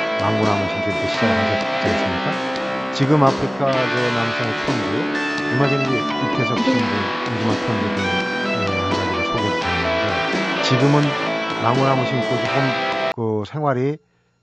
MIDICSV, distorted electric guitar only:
0, 0, Header, 1, 2, 480
1, 0, Start_track
1, 0, Tempo, 706714
1, 782, Time_signature, 4, 2, 24, 8
1, 8910, End_track
2, 0, Start_track
2, 0, Title_t, "Distorted electric guitar"
2, 0, Program_c, 0, 30
2, 0, Note_on_c, 0, 45, 71
2, 0, Note_on_c, 0, 52, 80
2, 0, Note_on_c, 0, 57, 82
2, 771, Note_off_c, 0, 45, 0
2, 774, Note_on_c, 0, 48, 80
2, 776, Note_off_c, 0, 52, 0
2, 781, Note_off_c, 0, 57, 0
2, 789, Note_on_c, 0, 55, 76
2, 796, Note_on_c, 0, 60, 89
2, 2514, Note_off_c, 0, 48, 0
2, 2522, Note_off_c, 0, 55, 0
2, 2525, Note_off_c, 0, 60, 0
2, 2539, Note_on_c, 0, 50, 76
2, 2551, Note_on_c, 0, 57, 89
2, 2559, Note_on_c, 0, 62, 98
2, 4437, Note_off_c, 0, 50, 0
2, 4444, Note_off_c, 0, 57, 0
2, 4448, Note_off_c, 0, 62, 0
2, 4610, Note_on_c, 0, 40, 75
2, 4622, Note_on_c, 0, 47, 85
2, 4633, Note_on_c, 0, 52, 78
2, 6524, Note_off_c, 0, 40, 0
2, 6530, Note_off_c, 0, 47, 0
2, 6534, Note_on_c, 0, 45, 87
2, 6545, Note_off_c, 0, 52, 0
2, 6547, Note_on_c, 0, 52, 85
2, 6555, Note_on_c, 0, 57, 85
2, 8448, Note_off_c, 0, 45, 0
2, 8455, Note_off_c, 0, 52, 0
2, 8455, Note_on_c, 0, 48, 78
2, 8458, Note_off_c, 0, 57, 0
2, 8471, Note_on_c, 0, 55, 84
2, 8478, Note_on_c, 0, 60, 101
2, 8910, Note_off_c, 0, 48, 0
2, 8910, Note_off_c, 0, 55, 0
2, 8910, Note_off_c, 0, 60, 0
2, 8910, End_track
0, 0, End_of_file